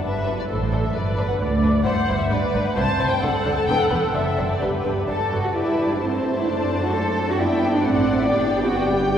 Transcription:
<<
  \new Staff \with { instrumentName = "Violin section" } { \time 2/4 \key g \major \tempo 4 = 131 e''8. d''16 c''8. e''16 | d''8. fis''16 r4 | fis''8. e''16 d''8. fis''16 | a''8. g''16 fis''8. a''16 |
g''16 fis''8. e''8. d''16 | b'4 a''8. fis''16 | e''8. d''16 c''8. e''16 | d''8. fis''16 a''8. fis''16 |
e''8. d''16 c''8. e''16 | d''8. fis''16 r4 | }
  \new Staff \with { instrumentName = "Violin section" } { \time 2/4 \key g \major << { r8 <d' b'>8 r8 <d' a'>8 | r8 <d' b'>8 r8 <d' b'>8 | <e' c''>8 <e' c''>8 <d' b'>8 <d' b'>8 | <e' c''>8 <e' c''>8 <d' c''>8 <d' c''>8 |
<d' b'>8 <d' b'>8 <d' c''>8 <d' c''>8 | <d' b'>8 <d' b'>8 d'8 fis'8 | d''4 a''4~ | a''2 |
g''4 fis''4 | g''2 | } \\ { r2 | r2 | r2 | r2 |
r2 | r2 | b'4 c''4~ | c''2 |
d''2~ | d''2 | } >> }
  \new Staff \with { instrumentName = "Viola section" } { \time 2/4 \key g \major << { b'4 a'4 | b'4 d''4 | c''4 b'4 | c''4 a'4~ |
a'2 | g'4. r8 | g'4 e'4 | d'2~ |
d'2 | g'2 | } \\ { r2 | r2 | r2 | r2 |
r2 | r2 | g4 a4~ | a2 |
b4 a4 | b2 | } >> }
  \new Staff \with { instrumentName = "Cello section" } { \clef bass \time 2/4 \key g \major << { r2 | r2 | r2 | r2 |
r2 | r4 a'8. fis'16 | e'8. d'16 c'8. e'16 | d'8. fis'16 a'8. fis'16 |
e'8. d'16 c'8. e'16 | d'8. fis'16 r4 | } \\ { g,4 a,4 | g,4 d,4 | g,8 g,8 g,8 g,8 | c,8 c,8 d,8 d,8 |
e,8 e,8 fis,8 fis,8 | g,8 g,8 g,8 g,8 | r2 | r2 |
r2 | r2 | } >> }
  \new Staff \with { instrumentName = "Double bass section" } { \clef bass \time 2/4 \key g \major g,,4 a,,4 | g,,4 d,4 | g,,8 g,,8 g,,8 g,,8 | c,8 c,8 d,8 d,8 |
e,,8 e,,8 fis,,8 fis,,8 | g,,8 g,,8 g,,8 g,,8 | g,2 | fis,2 |
g,4 a,,4 | g,,2 | }
>>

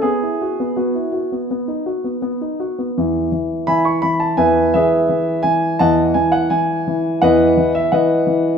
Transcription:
<<
  \new Staff \with { instrumentName = "Grand piano" } { \time 4/4 \key e \major \tempo 4 = 84 gis'4 fis'2 r4 | r4 <e'' gis'' b''>16 cis'''16 b''16 a''16 <b' e'' gis''>8 <gis' b' e''>4 gis''8 | <dis'' fis'' a''>8 gis''16 fis''16 gis''4 <b' dis'' fis''>8. e''16 <b' dis'' fis''>4 | }
  \new Staff \with { instrumentName = "Grand piano" } { \clef bass \time 4/4 \key e \major b16 e'16 fis'16 b16 b16 e'16 fis'16 b16 b16 dis'16 fis'16 b16 b16 dis'16 fis'16 b16 | <e, e>8 e8 e8 e8 <e, e>8 e8 e8 e8 | <e, e>8 e8 e8 e8 <e, e>8 e8 e8 e8 | }
>>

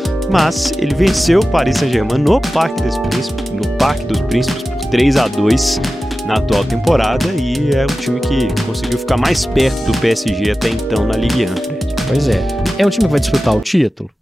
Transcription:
<<
  \new Staff \with { instrumentName = "Soft synth lead" } { \time 4/4 \key c \minor \tempo 4 = 176 c''4 d''4. ees''4 f''8~ | f''4. g''8 d''8 f''8 g''8 a''8~ | a''4. r4 d''4 ees''8~ | ees''4. f''8 g''4 aes''4 |
f''4. aes''4 ees''4 f''8 | ges''8 ees''4. ces''2~ | ces''2~ ces''8 ees''4 f''8 | g''4. d''8 ees''4. bes'8 |
c''4 d''4. ees''4 f''8 | g''4. d''8 e''4. d''8 | }
  \new Staff \with { instrumentName = "Tine electric piano" } { \time 4/4 \key c \minor <c' ees' g' bes' d''>2~ <c' ees' g' bes' d''>8 <c' ees' g' bes' ees''>4. | <bes f' g' a' d''>2.~ <bes f' g' a' d''>8 <bes f' g' a' d''>8 | <bes f' g' a' d''>2~ <bes f' g' a' d''>8 <bes f' g' a' d''>4. | <c' f' g' aes' ees''>2.~ <c' f' g' aes' ees''>8 <c' f' g' aes' ees''>8 |
<c' ees' f' aes' ees''>2~ <c' ees' f' aes' ees''>8 <c' f' g' aes' ees''>4 r8 | <ces' ges' aes' ees'' bes''>2.~ <ces' ges' aes' ees'' bes''>8 <ces' ges' aes' bes' ees''>8 | <ces' ges' aes' ees'' bes''>2~ <ces' ges' aes' ees'' bes''>8 r4 <ces' ges' aes' bes' ees''>8 | <c' ees' g' bes' ees''>2.~ <c' ees' g' bes' ees''>8 <c' ees' g' bes' d''>8 |
<c' ees' g' bes' d''>2~ <c' ees' g' bes' d''>8 r4 <c' ees' g' bes' d''>8 | <bes f' g' a' d''>2.~ <bes f' g' a' d''>8 <bes f' g' a' d''>8 | }
  \new Staff \with { instrumentName = "Upright bass" } { \clef bass \time 4/4 \key c \minor r8. c,16 r4. c,8 g,,8 bes,,8 | g,,16 r8 g,,16 r4 bes,,16 r4. r16 | r8. g,,16 r2 g,,4 | f,,16 r8 f,,16 r4 aes,,16 r4. r16 |
r8. f,,16 r4. f,,8 c,8 aes,,8 | aes,,16 r8 aes,,16 r4 ces,16 r4. r16 | r8. aes,,16 r4. aes,,8 aes,,8 ges,,16 ces,16 | c,16 r8 c,16 r4 ees,16 r4. r16 |
r8. c,16 r2 c,4 | g,,16 r8 g,,16 r4 bes,,16 r4. r16 | }
  \new DrumStaff \with { instrumentName = "Drums" } \drummode { \time 4/4 <hh bd>8 hh8 <hh sn>8 <hh bd>16 sn16 hh8 <hh bd>8 <hh sn>16 <hh bd sn>16 hh8 | <hh bd>8 hh8 <hh sn>8 <hh bd>8 hh8 <hh bd>8 <hh sn>16 <hh sn>16 hh8 | <hh bd>8 hh8 <hh sn>8 <hh bd>16 sn16 hh8 <hh bd>8 <hh sn>16 <hh bd sn>16 hh8 | <hh bd>8 hh8 <hh sn>8 <hh bd>8 hh8 <hh bd>8 <hh sn>16 <hh sn>16 hh8 |
<hh bd>8 hh8 <hh sn>8 <hh bd>16 sn16 hh8 <hh bd>8 <hh sn>16 <hh bd sn>16 hh8 | <hh bd>8 hh8 <hh sn>8 <hh bd>8 hh8 <hh bd>8 <hh sn>16 <hh sn>16 hh8 | <hh bd>8 hh16 hh16 <hh sn>8 <hh bd>16 sn16 hh8 <hh bd>16 hh16 <hh sn>16 <hh bd sn>16 hh8 | <cymc hh bd>8 hh8 <hh sn>8 hh8 hh8 <hh bd>16 hh16 <hh sn>16 <bd sn>16 hh8 |
<hh bd>8 hh8 <hh sn>8 hho16 sn16 hh8 <hh bd>16 hh16 <hh sn>16 sn16 hh8 | <hh bd>8 hh8 <hh sn>8 hh8 hh8 <hh bd>16 hh16 <hh sn>16 <bd sn>16 hh8 | }
>>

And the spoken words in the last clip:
mas ele venceu o Paris Saint-Germain no Parque dos Príncipes, no Parque dos Príncipes por 3 a 2 na atual temporada e é o time que conseguiu ficar mais perto do PSG até então na Ligue 1, Fred. Pois é. É um time que vai disputar o título?